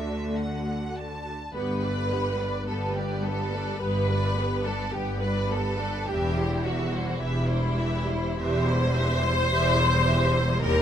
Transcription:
Already playing: D2 D3 A3 D4 F#4 E5
0.36 F#5
0.96 A5
1.53 G1 G2 B3 G4 B4
1.82 G3 B4 D5
2.11 B3 G4 B4
2.38 G3 B4 D5
2.67 G1 G2 B3 G4 A4 B4
2.95 G3 G4 B4 D5
3.23 B3 G4 A4 B4
3.52 G3 B4 D5
3.80 G1 G2 B3 G4 B4
4.09 G3 B4 D5
4.36 B3 G4 B4
4.65 G3 A4 B4 D5
4.92 G1 G2 B3 G4 B4
5.20 G3 B4 D5
5.49 B3 G4 A4 B4
5.78 G3 B4 D5
6.06 E1 E2 E3 G4 E5
6.35 G3 E4 C5
6.63 E3 F#4 G4 E5
6.92 G3 E4 C5
7.18 E1 E2 E3 E4 G4 E5
7.48 G3 E4 C5
7.77 E3 G4 E5
8.08 G3 E4 C5
8.37 E1 E2 E3 G4 C5 E5
8.67 G3 E4 C5
8.95 E3 G4 E5
9.23 G3 E4 C5
9.50 E1 E2 E3 G4 E5
9.79 G3 E4 C5
10.06 E3 G4 E5
10.34 G3 E4 C5
10.60 D#2 G3 G4 A#4 D#5

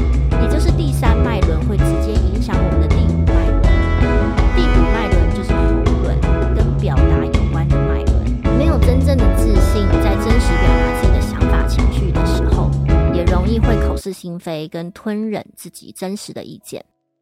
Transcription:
Already playing: B1
0.13 C#3, closed hi-hat
0.31 B1 E3 B3 E4 G#4 B4, kick, closed hi-hat, low bongo
0.51 B3 E4 G#4, high bongo
0.68 C#2, kick, closed hi-hat, high bongo
0.87 closed hi-hat
1.05 D#2 E3 C#4 E4 G#4 C#5, kick, closed hi-hat
1.24 C#3 C#4 E4 G#4, closed hi-hat, high bongo
1.42 C#2, kick, cross-stick, closed hi-hat
1.62 B2, closed hi-hat
1.78 C#3 C#4 E4 G#4 C#5, kick, open hi-hat
2.15 A1, kick, closed hi-hat, high bongo
2.35 B2, closed hi-hat
2.52 C#2 E3 C#4 E4 A4 C#5, kick, closed hi-hat, high bongo
2.72 D#2 C#4 E4 A4 C#5, closed hi-hat, high bongo
2.90 E2, kick, cross-stick, closed hi-hat
3.09 closed hi-hat, high bongo
3.27 F#1 C#4 E4 A4 C#5, kick, open hi-hat, low bongo
3.46 C#4 E4 A4, closed hi-hat, high bongo
3.64 E1 B2 G#3 E4, kick, closed hi-hat, high bongo
3.82 closed hi-hat
4.01 G#1 B2 B3 E4 G#4 B4, kick, open hi-hat
4.20 G#2 C#3 A3 B3 C#4 E4 G#4
4.37 F#1 G#2 E3 B3, kick, cross-stick, closed hi-hat
4.58 B2, closed hi-hat
4.74 B2 B3 E4 G#4 B4, kick, cross-stick, closed hi-hat
4.94 closed hi-hat
5.12 E1, kick, closed hi-hat, high bongo
5.31 G#2, closed hi-hat
5.49 G#1 B2 B3 E4 G#4 B4, kick, closed hi-hat
5.68 A1 B3 E4 G#4 B4, closed hi-hat
5.86 B1 B2, kick, cross-stick, closed hi-hat
6.04 C#3, closed hi-hat
6.22 B1 E3 B3 E4 G#4 B4, kick, closed hi-hat, low bongo
6.42 B3 E4 G#4, closed hi-hat, high bongo
6.59 C#2, kick, closed hi-hat, high bongo
6.79 closed hi-hat
6.96 D#2 C#3 C#4 E4 G#4 C#5, kick, closed hi-hat
7.16 B2 C#4 E4 G#4
7.34 C#2, kick, cross-stick, closed hi-hat
7.53 C#3, closed hi-hat
7.70 C#3 C#4 E4 G#4 C#5, kick, closed hi-hat
8.07 A1, kick, closed hi-hat, high bongo
8.27 B2, closed hi-hat
8.44 C#2 C#3 C#4 E4 A4 C#5, kick, open hi-hat
8.64 D#2 C#4 E4 A4 C#5
8.82 E2, kick, cross-stick, closed hi-hat
9.01 closed hi-hat
9.19 F#1 C#4 E4 A4 C#5, kick, closed hi-hat, low bongo
9.38 C#4 E4 A4, closed hi-hat, high bongo
9.55 E1 B2 G#3 E4, kick, closed hi-hat, high bongo
9.75 closed hi-hat
9.92 G#1 B2 B3 E4 G#4 B4, kick, closed hi-hat
10.11 G#2 C#3 A3 B3 C#4 E4 G#4, closed hi-hat
10.30 F#1 G#2 E3 B3, kick, cross-stick, closed hi-hat
10.49 B2, closed hi-hat
10.66 B2 B3 E4 G#4 B4, kick, cross-stick, closed hi-hat
10.86 closed hi-hat
11.03 E1, kick, closed hi-hat, high bongo
11.23 G#2, closed hi-hat
11.41 G#1 B2 B3 E4 G#4 B4, kick, closed hi-hat
11.60 A1 B3 E4 G#4 B4, closed hi-hat
11.78 B1 B2, kick, cross-stick, closed hi-hat
11.97 C#3, closed hi-hat
12.15 B1 E3 B3 E4 G#4 B4, kick, closed hi-hat, low bongo
12.35 B3 E4 G#4, closed hi-hat, high bongo
12.52 C#2, kick, closed hi-hat, high bongo
12.72 closed hi-hat
12.88 D#2 C#3 C#4 E4 G#4 C#5, kick, closed hi-hat
13.08 B2 C#4 E4 G#4
13.27 C#2, kick, cross-stick, closed hi-hat
13.45 B2, closed hi-hat
13.63 C#3 C#4 E4 G#4 C#5, kick, open hi-hat
13.83 closed hi-hat

